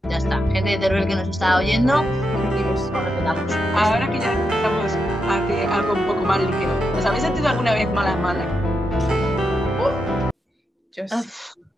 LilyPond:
<<
  \new Staff \with { instrumentName = "Alto saxophone" } { \time 4/4 \key c \major \tempo 4 = 209 r1 | r2 r8 g'4 a'8 | g'8 g'4 r8 c'4. d'8 | ees'2 r8 g'4 a'8~ |
a'8 g'4 g'8 f'4 bes'8 aes'8~ | aes'8 fis'4 gis'8 f'8 g'4 a'8 | fis'8 fis'4 r8 b4. des'8 | d'2 r4. a'8~ |
a'8 g'4 c'2~ c'8 | }
  \new Staff \with { instrumentName = "Grand piano" } { \time 4/4 \key c \major r1 | r2 r8 g''8 c''4 | r1 | r1 |
r1 | r1 | r1 | r1 |
r1 | }
  \new Staff \with { instrumentName = "Grand piano" } { \time 4/4 \key c \major <g a d' e'>8 r16 <g a d' e'>8. r8 <g a d' e'>4 r16 <g a d' e'>8. | r8. <g a c' d'>16 <g a c' d'>16 <g a c' d'>8. r16 <g a c' d'>4~ <g a c' d'>16 r8 | <g b d' e'>8. r16 <g b d' e'>8. r16 <g b d' g'>8. r16 <g b d' e'>8. r16 | <aes c' ees' g'>8. r16 <aes c' ees' g'>8. r16 <aes ces' d' f'>8. r16 <aes ces' d' f'>8. r16 |
<g bes d' f'>8. r16 <g bes d' f'>8. r16 <g bes d' f'>8. r16 <g bes d' f'>8. r16 | <gis a cis' e'>8. r16 <gis a cis' e'>8. r16 <g a c' ees'>8. r16 <g a c' d'>8. r16 | <fis gis b dis'>8. r16 <fis gis b fis'>8. r16 <fis gis b dis'>8. r16 <fis gis b dis'>8. r16 | <f a c' e'>8. r16 <f a c' e'>8. r16 <f a b e'>8. r16 <f a b e'>8. r16 |
<g b d' e'>8. r16 <g b d' e'>8. r16 <g b d' e'>8. r16 <g b d' e'>8. r16 | }
  \new Staff \with { instrumentName = "Baritone saxophone" } { \clef bass \time 4/4 \key c \major r1 | r2 r8 c4 c8 | b,8 b,4 r8 e,4. f,8 | aes,2 r8 bes,4 d8~ |
d8 bes,4 bes,8 bes,4 d8 des8~ | des8 a,4 b,8 a,8 c4 c8 | b,8 b,4 r8 dis,4. e,8 | f,2 r4. c8~ |
c8 b,4 e,2~ e,8 | }
  \new Staff \with { instrumentName = "Upright bass" } { \clef bass \time 4/4 \key c \major c,4. g,4. f,4~ | f,4. c,4 b,,8 c,4~ | c,4. g,4. f,4~ | f,4. bes,,4. ees,4~ |
ees,4. bes,,4. fis,,4~ | fis,,4. f,,4. e,,4~ | e,,4. b,,4. d,4~ | d,4. g,,4. c,4~ |
c,4. g,4. c,4 | }
>>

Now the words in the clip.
Ya está. Gente de Teruel que nos está oyendo, lo sentimos. Os respetamos. Ahora que ya estamos hacia algo un poco más ligero, ¿os habéis sentido alguna vez mala madre? Yo sí.